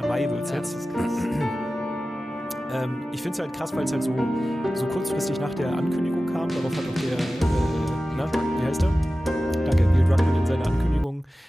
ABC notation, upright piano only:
X:1
M:4/4
L:1/8
Q:1/4=65
K:Eblyd
V:1 name="Upright piano"
d2 [B,B] [A,A]4 z | z [B,B] [G,G] [G,G]4 z | [B,EGB]2 [B,EGB]2 [B,EGc]2 [B,EGB]2 |]
V:2 name="Upright piano" clef=bass
[D,F,D]3 z4 z | [C,G,E]4 [F,A,C]3 z | E,3 z4 z |]